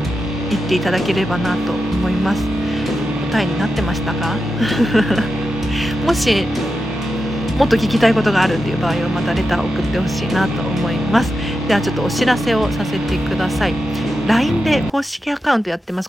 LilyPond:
<<
  \new Staff \with { instrumentName = "Distorted electric guitar" } { \clef bass \time 4/4 \key c \mixolydian \tempo 4 = 64 <d, a, d>1 | <d, a, d>1 | <d, a, d>1 | <d, a, d>1 | }
  \new Staff \with { instrumentName = "Distorted electric guitar" } { \clef bass \time 4/4 \key c \mixolydian <d, a, d>4. <d, a, d>4. <d, a, d>4 | <d, a, d>4. <d, a, d>4. <d, a, d>4 | <d, a, d>4. <d, a, d>4. <d, a, d>4 | <d, a, d>4. <d, a, d>4. <d, a, d>4 | }
  \new Staff \with { instrumentName = "Fingered electric bass" } { \clef bass \time 4/4 \key c \mixolydian d,,8 a,,8 bes,,4 d,4 c,4 | d,,8 a,,8 bes,,4 d,4 c,4 | d,,8 a,,8 bes,,4 d,4 c,4 | d,,8 a,,8 bes,,4 d,4 c,4 | }
  \new DrumStaff \with { instrumentName = "Drums" } \drummode { \time 4/4 <bd cymr>8 cymr8 <cymr sn>8 cymr8 <bd cymr>8 <bd cymr>8 <cymr sn>8 cymr16 sn16 | <bd cymr>8 cymr8 <cymr sn>8 cymr8 <bd cymr>8 <bd cymr>8 <cymr sn>8 cymr8 | <bd cymr>8 cymr8 <cymr sn>8 cymr16 sn16 <bd cymr>8 <bd cymr>8 <cymr sn>8 cymr8 | <bd cymr>8 cymr8 <cymr sn>8 <bd cymr>8 <bd cymr>8 <bd cymr>8 sn8 toml16 tomfh16 | }
>>